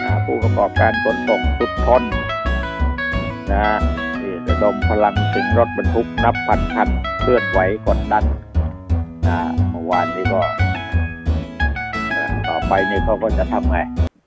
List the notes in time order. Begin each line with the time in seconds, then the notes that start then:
Already playing: F#5
0.08 F#2 G#2
0.25 muted upright bass stroke
0.42 G2 F#3 B3 D#4 F#4
0.59 D#4 F#4, muted upright bass stroke
0.76 F#2 B2 G#5
0.92 G#5, muted upright bass stroke
1.09 D#2 F#3 B3 D#4 F#4
1.26 D#4 F#4 F#5, muted upright bass stroke
1.43 C#2 F#2
1.60 D#5, muted upright bass stroke
1.76 B1 F#3 B3 D#4 F#4
1.94 D#4 F#4 B4, muted upright bass stroke
2.11 A1 A2 C#5
2.28 E5, muted upright bass stroke
2.45 B1 E3 A3 C#4 E4 C#5
2.63 B4
2.79 C#2 E2
2.96 C#5, muted upright bass stroke
3.12 A1 E3 A3 C#4 E4 C#5
3.29 C#4 E4 B4, muted upright bass stroke
3.47 B1 E2
3.64 E5, muted upright bass stroke
3.79 C#2 E3 G#3 B3 E4
3.96 B3 E4 C#5, muted upright bass stroke
4.13 B1 B2 D#5
4.32 muted upright bass stroke
4.47 D#2 F#3 B3 D#4 F#4 E5
4.64 D#4 F#4, muted upright bass stroke
4.82 E2 F#5
4.99 E5, muted upright bass stroke
5.15 G#2 E3 G#3 B3 E4 F#5
5.32 B3 E4 G#5, muted upright bass stroke
5.50 F#2 B2
5.67 muted upright bass stroke
5.84 E2 E3 G#3 B3 E4
5.96 F#5
6.00 muted upright bass stroke
6.17 G#1 E2 G#5
6.34 F#5, muted upright bass stroke
6.51 E1 E3 G#3 B3 E4 E5
6.69 B3 E4 F#5
6.86 B1 F#2
7.02 E5, muted upright bass stroke
7.19 G#1 G#2 E5
7.36 C#5, muted upright bass stroke
7.53 A1 A2
7.70 muted upright bass stroke
7.86 B1 E3 A3 C#4 E4
8.04 C#4 E4, muted upright bass stroke
8.21 C#2 G#2
8.38 muted upright bass stroke
8.54 D#2 F#2
8.72 muted upright bass stroke
8.89 E2
9.06 muted upright bass stroke
9.22 F2 E3 G#3 B3 E4
9.40 B3 E4, muted upright bass stroke
9.57 F#2 B2
9.74 muted upright bass stroke
9.91 G#2 E3 G#3 B3 E4 E5
10.08 B3 E4, muted upright bass stroke
10.25 A2 F#5
10.42 E5, muted upright bass stroke
10.58 F#2 E3 A3 C#4 E4 F#5
10.74 C#4 E4 G#5, muted upright bass stroke
10.92 E2
11.10 muted upright bass stroke
11.26 D#2 E3 A3 C#4 E4
11.42 C#4 E4, muted upright bass stroke
11.60 C#2 A2 G#5
11.76 F#5, muted upright bass stroke
11.93 B1 E3 A3 C#4 E4 E5
12.10 C#4 E4 G#5, muted upright bass stroke
12.28 G#1 E2
12.44 F#5, muted upright bass stroke
12.62 A1 E3 A3 C#4 E4 E5
12.78 C#4 E4 G#5, muted upright bass stroke
12.96 E1 E2
13.12 muted upright bass stroke
13.29 B1 E3 G#3 B3 E4
13.46 B3 E4, muted upright bass stroke
13.63 C#2 B2
13.81 muted upright bass stroke
13.96 D#2 E3 G#3 B3 E4